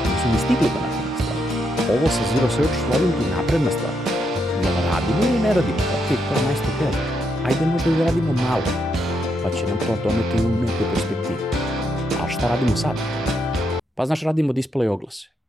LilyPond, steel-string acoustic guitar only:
\new Staff \with { instrumentName = "Steel-string acoustic guitar" } { \time 4/4 \key bes \lydian \tempo 4 = 104 <ees g bes ees' g'>8 <g bes ees' g'>8 <ees g bes ees' g'>8 <g bes ees' g'>8. <bes ees' g'>16 <g bes ees' g'>8 <ees g bes ees' g'>8 <f bes d' bes'>16 <f bes d' bes'>16 | <bes, d f bes d' bes'>8 <f bes d' bes'>8 <bes, d f bes d' bes'>8 <f bes d' bes'>16 <f bes d' bes'>8 <f bes d' bes'>16 <f bes d' bes'>8 <bes, d f bes d' bes'>16 <f bes d' bes'>16 <f bes d' bes'>16 <f bes d' bes'>16 | <f c' g' a'>8 <f c' g' a'>8 <f c' g' a'>8 <f c' g' a'>16 <c' g' a'>16 <g, d g d' g' a'>16 <g d' g' a'>16 <g d' g' a'>8 <g, d g d' g' a'>16 <g d' g' a'>16 <g d' g' a'>16 <g d' g' a'>16 | \key c \major <c g d' e' g'>8. <d' e' g'>16 <c g d' e' g'>8 <g d' e' g'>16 <d' e' g'>8. <g d' e' g'>8 <c g d' e' g'>8 <f c' f' a'>16 <c' f' a'>16 |
<f c' f' a'>8. <c' f' a'>16 <f c' f' a'>8 <f c' f' a'>4 <f c' f' a'>16 <c' f' a'>16 <f c' f' a'>8 <f c' f' a'>16 <c' f' a'>16 | <c g d' e' g'>8. <d' e' g'>16 <c g d' e' g'>8 <g d' e' g'>16 <d' e' g'>8. <g d' e' g'>8 <c g d' e' g'>8 <f c' f' a'>16 <c' f' a'>16 | }